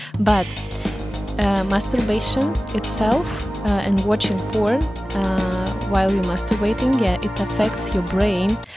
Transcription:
0.14 mid tom medium
0.28 0.39 G#1 loud
0.28 4.77 G#3 medium
0.28 4.77 A#3 medium
0.28 4.77 C4 medium
0.28 4.77 D#4 medium
0.28 8.64 A#4 medium
0.28 kick loud
0.28 closed hi-hat medium
0.28 crash loud
0.28 cabasa soft
0.42 0.53 G#1 medium
0.42 closed hi-hat medium
0.56 0.68 G#1 medium
0.56 closed hi-hat loud
0.56 cabasa medium
0.71 0.82 G#1 medium
0.71 closed hi-hat medium
0.71 cabasa medium
0.85 0.96 G#1 loud
0.85 snare loud
0.85 closed hi-hat medium
0.85 cabasa soft
0.99 1.10 G#1 medium
0.99 closed hi-hat medium
1.14 1.24 G#1 loud
1.14 closed hi-hat loud
1.14 cabasa medium
1.28 1.38 G#1 medium
1.28 closed hi-hat medium
1.28 cabasa medium
1.41 1.52 G#2 loud
1.41 kick loud
1.41 closed hi-hat medium
1.41 cabasa soft
1.56 1.67 G#1 medium
1.56 snare soft
1.56 closed hi-hat medium
1.70 1.81 G#1 medium
1.70 closed hi-hat loud
1.70 cabasa medium
1.84 1.95 G#1 medium
1.84 closed hi-hat medium
1.84 cabasa medium
1.98 2.09 G#1 loud
1.98 snare loud
1.98 closed hi-hat medium
1.98 cabasa soft
2.12 2.23 G#1 medium
2.12 closed hi-hat medium
2.26 2.37 G#1 medium
2.26 closed hi-hat loud
2.26 cabasa medium
2.41 2.51 G#2 medium
2.41 closed hi-hat medium
2.41 cabasa medium
2.55 2.66 G#1 loud
2.55 kick loud
2.55 closed hi-hat medium
2.55 cabasa soft
2.69 2.80 G#1 medium
2.69 closed hi-hat medium
2.83 2.94 G#1 medium
2.83 closed hi-hat loud
2.83 cabasa medium
2.97 3.08 G#1 medium
2.97 closed hi-hat medium
2.97 cabasa soft
3.11 3.22 G#1 loud
3.11 snare loud
3.11 closed hi-hat medium
3.11 cabasa medium
3.25 3.36 G#1 medium
3.25 closed hi-hat medium
3.39 3.50 G#1 loud
3.39 kick medium
3.39 closed hi-hat loud
3.39 cabasa medium
3.54 3.65 G#1 medium
3.54 closed hi-hat medium
3.54 cabasa medium
3.68 3.79 G#2 loud
3.68 kick loud
3.68 closed hi-hat medium
3.68 cabasa medium
3.82 3.93 G#1 medium
3.82 closed hi-hat medium
3.97 4.07 G#1 medium
3.97 kick medium
3.97 closed hi-hat loud
3.97 cabasa medium
4.10 4.21 G#1 medium
4.10 closed hi-hat medium
4.10 cabasa medium
4.24 4.35 G#1 loud
4.24 snare loud
4.24 closed hi-hat medium
4.24 cabasa soft
4.38 4.50 G#1 medium
4.38 closed hi-hat medium
4.53 4.64 G#1 medium
4.53 closed hi-hat loud
4.53 cabasa medium
4.67 4.78 G#2 medium
4.67 closed hi-hat medium
4.67 cabasa medium
4.81 4.92 A#1 loud
4.81 8.64 D4 medium
4.81 8.64 F4 medium
4.81 kick loud
4.81 closed hi-hat medium
4.81 cabasa medium
4.95 5.06 A#1 medium
4.95 closed hi-hat medium
5.09 5.20 A#1 medium
5.09 closed hi-hat loud
5.09 cabasa medium
5.24 5.34 A#1 medium
5.24 closed hi-hat medium
5.24 cabasa soft
5.38 5.49 A#1 loud
5.38 snare loud
5.38 closed hi-hat medium
5.38 cabasa soft
5.52 5.63 A#1 medium
5.52 closed hi-hat medium
5.66 5.77 A#1 medium
5.66 closed hi-hat loud
5.66 cabasa medium
5.80 5.91 A#1 medium
5.80 closed hi-hat medium
5.80 cabasa medium
5.95 6.05 A#2 loud
5.95 kick loud
5.95 closed hi-hat medium
5.95 cabasa soft
6.08 6.19 A#1 medium
6.08 snare soft
6.08 closed hi-hat medium
6.23 6.34 A#1 medium
6.23 closed hi-hat loud
6.23 cabasa medium
6.37 6.48 A#1 medium
6.37 closed hi-hat medium
6.37 cabasa medium
6.51 6.62 A#1 loud
6.51 snare loud
6.51 closed hi-hat medium
6.51 cabasa soft
6.65 6.76 A#1 medium
6.65 closed hi-hat medium
6.79 6.90 A#1 loud
6.79 closed hi-hat loud
6.79 cabasa medium
6.93 7.04 A#2 medium
6.93 closed hi-hat medium
6.93 cabasa medium
7.07 7.18 A#1 loud
7.07 kick loud
7.07 closed hi-hat medium
7.07 cabasa soft
7.22 7.33 A#1 medium
7.22 closed hi-hat medium
7.35 7.47 A#1 medium
7.35 closed hi-hat loud
7.35 cabasa medium
7.50 7.61 A#1 medium
7.50 closed hi-hat medium
7.50 cabasa soft
7.64 7.75 A#1 loud
7.64 snare loud
7.64 closed hi-hat medium
7.64 cabasa soft
7.78 7.89 A#1 medium
7.78 closed hi-hat medium
7.92 8.03 A#1 loud
7.92 kick medium
7.92 closed hi-hat medium
7.92 cabasa medium
8.06 8.17 A#1 medium
8.06 closed hi-hat medium
8.06 cabasa medium
8.20 8.32 A#2 loud
8.20 kick loud
8.20 closed hi-hat medium
8.20 cabasa soft
8.35 8.46 A#1 medium
8.35 closed hi-hat medium
8.49 8.60 A#1 loud
8.49 kick medium
8.49 closed hi-hat medium
8.49 cabasa medium

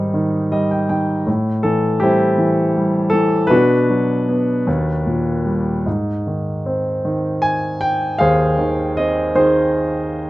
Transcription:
0.00 1.23 G#2 soft
0.00 0.12 D#3 soft
0.00 0.52 G3 soft
0.00 0.49 C4 soft
0.00 0.47 D#4 medium
0.14 0.88 D#3 soft
0.52 1.25 G3 soft
0.52 0.70 D#5 medium
0.71 0.88 G5 soft
0.89 1.26 D#3 soft
0.89 1.24 G5 medium
1.27 3.48 A2 soft
1.63 2.37 E3 soft
1.63 1.98 A4 medium
2.00 2.75 G3 soft
2.00 3.10 C4 medium
2.00 3.10 E4 medium
2.00 3.16 G4 medium
2.38 3.12 E3 soft
2.76 3.50 G3 soft
3.10 3.50 E3 soft
3.10 3.47 A4 medium
3.47 4.63 B2 medium
3.47 5.02 D4 medium
3.47 5.00 B4 medium
3.51 5.02 F#4 medium
3.90 4.65 F#3 soft
4.29 4.66 B3 soft
4.67 5.82 D#2 medium
5.06 5.84 A#2 soft
5.45 5.85 G3 soft
5.86 8.17 G#2 soft
6.27 7.03 D#3 soft
6.66 8.17 C4 soft
7.05 8.55 D#3 medium
7.42 7.82 G#5 medium
7.81 8.21 G5 medium
8.18 10.30 D#2 medium
8.18 9.31 G#4 medium
8.18 9.32 C5 medium
8.18 8.99 F5 medium
8.58 9.34 D#3 soft
8.97 10.30 C4 soft
8.97 9.37 D#5 medium
9.35 10.30 D#3 medium
9.35 10.30 D#4 soft
9.35 10.30 G#4 soft
9.35 10.18 C5 medium

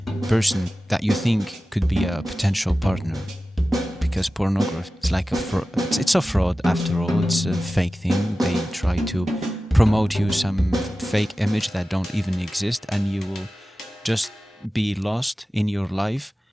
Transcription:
0.07 floor tom medium
0.22 snare soft
0.50 snare soft
0.65 hi-hat pedal medium
1.09 snare medium
1.39 snare soft
1.53 hi-hat pedal medium
1.82 kick medium
1.96 high tom loud
2.25 snare soft
2.40 hi-hat pedal soft
2.70 kick medium
2.83 floor tom medium
3.13 snare soft
3.28 hi-hat pedal medium
3.58 kick medium
3.72 snare loud
4.01 kick medium
4.16 hi-hat pedal medium
4.59 snare medium
5.04 kick medium
5.04 hi-hat pedal medium
5.33 snare medium
5.49 snare soft
5.77 snare medium
5.91 hi-hat pedal medium
5.91 high tom medium
6.35 kick medium
6.64 mid tom medium
6.79 snare soft
6.79 hi-hat pedal medium
7.08 mid tom medium
7.22 floor tom medium
7.52 snare soft
7.66 hi-hat pedal medium
8.10 snare medium
8.40 snare loud
8.54 snare medium
8.54 hi-hat pedal medium
8.83 kick medium
8.98 high tom medium
9.27 high tom medium
9.42 hi-hat pedal medium
9.42 high tom medium
9.71 kick medium
9.86 floor tom medium
10.15 floor tom medium
10.29 floor tom loud
10.29 hi-hat pedal medium
10.58 kick medium
10.73 snare loud
11.02 snare medium
11.16 snare soft
11.16 hi-hat pedal medium
11.45 snare soft
11.60 ride medium
12.04 hi-hat pedal soft
12.04 ride medium
12.33 ride soft
12.47 ride medium
12.92 hi-hat pedal soft
12.92 ride medium
13.21 ride soft
13.35 ride medium
13.79 hi-hat pedal soft
13.79 ride medium
14.09 ride soft
14.23 ride medium

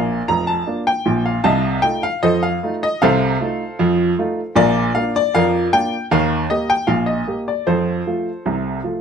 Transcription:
0.00 0.20 A#1 medium
0.00 0.20 A#2 medium
0.00 0.25 A#4 medium
0.00 0.25 D5 medium
0.00 0.20 F5 loud
0.28 0.59 F1 medium
0.28 0.60 F2 medium
0.28 0.47 A#5 loud
0.47 0.78 A5 loud
0.67 0.89 A#3 medium
0.67 0.88 D4 medium
0.67 0.89 F4 medium
0.87 1.24 G5 loud
1.06 1.37 A#1 medium
1.06 1.37 A#2 medium
1.26 1.44 F5 medium
1.44 1.78 C2 medium
1.44 1.77 C3 medium
1.44 1.81 D#5 medium
1.44 1.81 F5 medium
1.44 1.81 A5 loud
1.82 2.04 A3 medium
1.82 2.05 D#4 medium
1.82 2.05 F4 medium
1.82 2.02 G5 loud
2.03 2.22 F5 loud
2.23 2.56 F2 medium
2.23 2.56 F3 medium
2.23 2.41 A4 medium
2.23 2.41 C5 medium
2.23 2.42 D#5 loud
2.43 2.73 F5 loud
2.63 2.84 A3 medium
2.63 2.85 D#4 medium
2.63 2.85 F4 medium
2.83 3.01 D#5 loud
3.02 3.35 C2 medium
3.02 3.35 C3 loud
3.02 4.53 A4 loud
3.02 4.53 C5 medium
3.02 4.52 F5 loud
3.41 3.62 A3 medium
3.41 3.62 D#4 medium
3.41 3.62 F4 medium
3.79 4.12 F2 loud
3.79 4.12 F3 loud
4.18 4.39 A3 medium
4.18 4.40 D#4 medium
4.18 4.40 F4 medium
4.56 4.89 A#1 loud
4.56 4.89 A#2 loud
4.56 4.93 F4 medium
4.56 4.92 A#4 medium
4.56 4.93 D5 loud
4.95 5.17 A#3 medium
4.95 5.17 D4 medium
4.95 5.17 F4 medium
4.95 5.14 F5 loud
5.16 5.34 D5 loud
5.35 5.67 F2 loud
5.35 5.67 F3 loud
5.35 5.71 A#4 medium
5.35 5.71 D5 medium
5.35 5.65 F5 loud
5.73 5.94 A#3 medium
5.73 5.95 D4 medium
5.73 5.95 F4 medium
5.73 6.04 G5 loud
6.11 6.44 D#2 loud
6.11 6.44 D#3 loud
6.11 6.42 F5 loud
6.50 6.72 A#3 medium
6.50 6.72 G4 medium
6.50 6.69 D#5 loud
6.70 6.89 G5 loud
6.87 7.21 A#1 medium
6.87 7.21 A#2 medium
6.87 7.07 F5 loud
7.06 7.38 D#5 medium
7.27 7.49 A#3 medium
7.27 7.49 G4 medium
7.48 7.67 D5 medium
7.67 8.00 F2 medium
7.67 8.00 F3 medium
7.67 8.06 F4 medium
7.67 9.00 A4 medium
7.67 9.00 C5 medium
8.07 8.28 F3 soft
8.07 8.29 A3 soft
8.07 8.28 F4 medium
8.46 8.78 C2 medium
8.46 8.79 C3 medium
8.84 9.00 F3 medium
8.84 9.00 A3 soft
8.84 9.00 F4 soft

